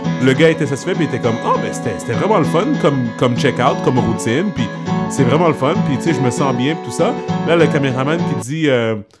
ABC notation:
X:1
M:4/4
L:1/8
Q:"Swing" 1/4=199
K:A
V:1 name="Steel-string acoustic guitar"
[E,G,B,CG] [B,CG] [E,G,B,CG] [B,CG] [G,B,CG] [B,CG] [E,G,B,CG] [B,CG] | [E,G,B,CG] [B,CG] [E,G,B,CG] [B,CG] [G,B,CG] [B,CG] [E,G,B,CG] [B,CG] | [E,G,B,CG] [B,CG] [E,G,B,CG] [B,CG] [G,B,CG] [B,CG] [E,G,B,CG] [B,CG] | [A,,E,F,A,CA] [F,A,CA] [A,,E,F,A,CA] [F,A,CA] [G,B,CG] [B,CG] [E,G,B,CG] [B,CG] |
[A,,E,F,A,CA] [F,A,CA] [A,,E,F,A,CA] [F,A,CA] [F,A,CA] [F,A,CA] [A,,E,F,A,CA] [F,A,CA] | [D,F,B,FA] [B,FA] [D,F,B,FA] [B,FA] [F,B,FA] [B,FA] [D,F,B,FA] [B,FA] | [A,,E,F,A,CA] [F,A,CA] [A,,E,F,A,CA] [F,A,CA] [F,A,CA] [F,A,CA] [A,,E,F,A,CA] [F,A,CA] |]